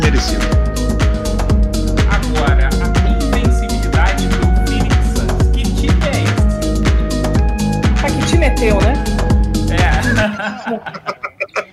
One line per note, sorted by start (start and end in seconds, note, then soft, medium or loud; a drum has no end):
0.00 0.29 B1 medium
0.00 2.43 G#3 medium
0.00 0.16 G#3 loud
0.00 2.43 D#4 medium
0.00 8.29 A#4 medium
0.00 2.43 B4 medium
0.00 0.16 F#5 loud
0.00 kick loud
0.00 clap loud
0.00 closed hi-hat medium
0.00 djembe tone medium
0.00 cabasa soft
0.17 0.29 F#5 loud
0.17 clap medium
0.28 0.48 F#1 loud
0.28 0.35 D#4 medium
0.28 2.23 D#5 loud
0.28 open hi-hat loud
0.28 djembe tone medium
0.28 cabasa loud
0.41 clap medium
0.41 closed hi-hat soft
0.41 high conga medium
0.41 cabasa medium
0.52 1.22 G#1 loud
0.52 0.64 G#4 medium
0.52 kick loud
0.52 closed hi-hat medium
0.52 cabasa soft
0.66 closed hi-hat soft
0.66 djembe tone medium
0.76 0.89 B3 medium
0.76 open hi-hat medium
0.76 cabasa loud
0.89 closed hi-hat soft
0.89 high conga loud
0.89 djembe tone medium
0.89 low conga medium
0.89 cabasa medium
1.01 1.08 G#4 loud
1.01 kick loud
1.01 clap loud
1.01 closed hi-hat medium
1.01 cabasa soft
1.14 open hi-hat medium
1.14 high conga loud
1.25 2.24 F#1 loud
1.25 1.38 G#3 medium
1.25 open hi-hat loud
1.25 djembe tone medium
1.25 cabasa medium
1.39 closed hi-hat soft
1.39 djembe slap loud
1.39 cabasa medium
1.49 1.62 G#3 loud
1.49 kick loud
1.49 closed hi-hat medium
1.49 djembe tone loud
1.49 cabasa soft
1.63 closed hi-hat soft
1.74 1.81 D#4 medium
1.74 open hi-hat medium
1.74 high conga loud
1.74 cabasa loud
1.87 closed hi-hat soft
1.87 djembe tone medium
1.87 cabasa medium
1.98 2.11 G#4 medium
1.98 kick loud
1.98 clap loud
1.98 closed hi-hat medium
1.98 cabasa soft
2.12 clap medium
2.12 high conga medium
2.12 djembe tone loud
2.12 low conga loud
2.23 2.43 G#1 medium
2.23 2.35 B3 medium
2.23 open hi-hat medium
2.23 cabasa medium
2.36 clap medium
2.36 closed hi-hat soft
2.36 high conga medium
2.36 cabasa medium
2.47 3.54 G#1 loud
2.47 6.34 C#4 medium
2.47 2.55 F#4 loud
2.47 6.34 F#4 medium
2.47 3.22 F5 loud
2.47 kick loud
2.47 closed hi-hat medium
2.47 djembe tone medium
2.47 cabasa soft
2.61 closed hi-hat soft
2.71 2.84 F#3 medium
2.71 open hi-hat medium
2.71 djembe tone loud
2.71 cabasa loud
2.84 closed hi-hat soft
2.84 high conga loud
2.84 cabasa medium
2.96 3.09 F#3 loud
2.96 kick loud
2.96 clap loud
2.96 closed hi-hat medium
2.96 cabasa soft
3.10 high conga loud
3.10 djembe tone medium
3.20 3.28 C#4 medium
3.20 3.47 D#5 loud
3.20 open hi-hat loud
3.20 cabasa medium
3.33 closed hi-hat soft
3.33 djembe slap loud
3.33 djembe tone loud
3.33 cabasa medium
3.44 3.57 F#4 medium
3.44 4.20 F5 loud
3.44 kick loud
3.44 closed hi-hat medium
3.44 high conga loud
3.44 cabasa soft
3.58 closed hi-hat soft
3.69 3.90 G#1 medium
3.69 3.81 A#3 medium
3.69 open hi-hat medium
3.69 djembe tone medium
3.69 cabasa loud
3.83 closed hi-hat soft
3.83 cabasa medium
3.93 4.19 G#1 medium
3.93 4.01 F#4 loud
3.93 kick loud
3.93 clap loud
3.93 closed hi-hat medium
3.93 djembe tone loud
3.93 cabasa soft
4.07 clap medium
4.18 4.38 F#1 loud
4.18 4.31 F#3 medium
4.18 5.16 F#5 loud
4.18 open hi-hat medium
4.18 cabasa medium
4.31 clap medium
4.31 closed hi-hat soft
4.31 high conga medium
4.31 djembe tone medium
4.31 cabasa medium
4.42 5.12 G#1 loud
4.42 4.55 F#3 loud
4.42 kick loud
4.42 closed hi-hat medium
4.42 cabasa soft
4.56 closed hi-hat soft
4.56 djembe tone medium
4.66 4.74 C#4 medium
4.66 open hi-hat medium
4.66 cabasa medium
4.80 closed hi-hat soft
4.80 djembe slap medium
4.80 high conga loud
4.80 low conga medium
4.80 cabasa medium
4.91 5.03 F#4 medium
4.91 kick loud
4.91 clap loud
4.91 closed hi-hat medium
4.91 djembe tone medium
4.91 cabasa soft
5.05 open hi-hat medium
5.05 high conga loud
5.16 5.41 F#1 loud
5.16 5.28 A#3 medium
5.16 open hi-hat medium
5.16 djembe tone loud
5.16 cabasa loud
5.29 closed hi-hat soft
5.29 djembe slap loud
5.29 cabasa medium
5.40 6.10 G#1 medium
5.40 5.47 F#4 loud
5.40 kick loud
5.40 closed hi-hat medium
5.40 cabasa soft
5.54 closed hi-hat soft
5.54 djembe tone medium
5.64 5.77 F#3 medium
5.64 open hi-hat medium
5.64 high conga loud
5.64 cabasa medium
5.78 closed hi-hat soft
5.78 djembe tone medium
5.78 cabasa medium
5.89 6.02 F#3 loud
5.89 kick loud
5.89 clap loud
5.89 closed hi-hat medium
5.89 cabasa soft
6.01 clap medium
6.01 closed hi-hat soft
6.01 djembe slap medium
6.01 high conga medium
6.01 low conga loud
6.13 6.33 G#2 medium
6.13 6.20 C#4 medium
6.13 6.39 F5 medium
6.13 open hi-hat medium
6.13 djembe tone medium
6.13 cabasa loud
6.26 clap medium
6.26 closed hi-hat soft
6.26 high conga medium
6.26 cabasa medium
6.37 7.44 G#1 loud
6.37 10.23 G#3 medium
6.37 6.50 G#3 loud
6.37 10.23 D#4 medium
6.37 10.23 B4 medium
6.37 6.85 D#5 loud
6.37 kick loud
6.37 closed hi-hat medium
6.37 cabasa soft
6.51 closed hi-hat soft
6.62 6.69 D#4 medium
6.62 open hi-hat medium
6.62 djembe tone medium
6.62 cabasa medium
6.75 closed hi-hat soft
6.75 high conga medium
6.75 cabasa medium
6.86 6.99 G#4 medium
6.86 7.36 D#5 loud
6.86 kick loud
6.86 clap loud
6.86 closed hi-hat medium
6.86 djembe tone medium
6.86 cabasa soft
7.00 high conga loud
7.11 7.23 B3 medium
7.11 open hi-hat medium
7.11 cabasa medium
7.24 closed hi-hat soft
7.24 djembe slap loud
7.24 djembe tone medium
7.24 cabasa medium
7.34 7.42 G#4 loud
7.34 7.84 G#5 loud
7.34 kick loud
7.34 closed hi-hat medium
7.34 high conga loud
7.34 cabasa soft
7.49 closed hi-hat soft
7.49 djembe tone medium
7.59 7.80 G#1 medium
7.59 7.72 G#3 medium
7.59 open hi-hat medium
7.59 cabasa loud
7.72 closed hi-hat soft
7.72 cabasa medium
7.83 8.10 B1 medium
7.83 7.97 G#3 loud
7.83 7.96 F#5 loud
7.83 kick loud
7.83 clap loud
7.83 closed hi-hat medium
7.83 djembe tone medium
7.83 cabasa soft
7.96 8.07 F#5 loud
7.96 clap medium
8.07 8.28 F#1 loud
8.07 8.16 D#4 medium
8.07 9.99 G#5 loud
8.07 open hi-hat medium
8.07 djembe tone loud
8.07 cabasa medium
8.21 clap medium
8.21 closed hi-hat soft
8.21 high conga medium
8.21 cabasa medium
8.32 9.02 G#1 loud
8.32 8.45 G#4 medium
8.32 10.23 G#4 medium
8.32 kick loud
8.32 closed hi-hat medium
8.32 cabasa soft
8.46 closed hi-hat soft
8.46 djembe tone medium
8.57 8.69 B3 medium
8.57 open hi-hat medium
8.57 cabasa medium
8.70 closed hi-hat soft
8.70 high conga loud
8.70 djembe tone medium
8.70 low conga medium
8.70 cabasa medium
8.81 8.89 G#4 loud
8.81 kick loud
8.81 clap loud
8.81 closed hi-hat medium
8.81 cabasa soft
8.95 open hi-hat medium
8.95 high conga loud
9.06 10.05 F#1 loud
9.06 9.19 G#3 medium
9.06 open hi-hat medium
9.06 djembe tone medium
9.06 cabasa medium
9.18 closed hi-hat soft
9.18 djembe slap loud
9.18 cabasa medium
9.30 9.43 G#3 loud
9.30 kick loud
9.30 closed hi-hat medium
9.30 djembe tone medium
9.30 cabasa soft
9.44 closed hi-hat soft
9.54 9.62 D#4 medium
9.54 open hi-hat medium
9.54 high conga loud
9.54 cabasa medium
9.67 closed hi-hat soft
9.67 djembe tone medium
9.67 cabasa soft
9.78 9.91 G#4 medium
9.78 kick loud
9.78 clap loud
9.78 closed hi-hat medium
9.78 cabasa soft
9.92 clap medium
9.92 high conga medium
9.92 djembe tone medium
9.92 low conga loud
10.03 10.23 G#1 medium
10.03 10.15 B3 medium
10.03 open hi-hat medium
10.03 cabasa medium
10.16 clap medium
10.16 closed hi-hat soft
10.16 high conga medium
10.16 cabasa medium